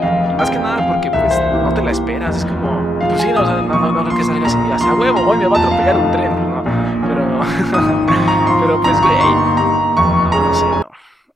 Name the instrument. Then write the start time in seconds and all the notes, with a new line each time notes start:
grand piano
0.02 F1 F2 F5
0.39 F3 C4 G#4 G5
0.78 F3 C4 G#4 F5
1.13 C1 C2 E5
1.31 C5
1.52 E3 A#3 G4
1.89 E3 A#3 G4
2.26 F1 F2
2.63 F3 G#3 F4
3.01 F3 G#3 F4 F5
3.19 G#5
3.36 A#1 A#2 D#6
3.73 F3 A#3 F4 C#6
4.10 F3 A#3 F4 C6
4.45 A#1 A#2 A#5
4.81 F3 A#3 F4 C6
5.16 F3 A#3 F4 A#5
5.55 F1 F2 A5
5.71 F5
5.92 F3 A3 D#4
6.30 F3 A3 D#4
6.66 A#1 A#2
7.02 F3 A#3 C#4
7.38 F3 A#3 C#4
7.74 G#1 G#2 D#6
8.08 F3 C4 F4 C#6
8.28 A#5
8.47 F3 C4 F4 C6
8.84 G1 G2 A#5
9.03 C#6
9.21 A#3 D#4 G4 C6
9.57 A#3 D#4 G4 A#5
9.97 F1 F2 C#6
10.32 G#3 C#4 G#4 A#5
10.72 G#3 C#4 G#4 G#5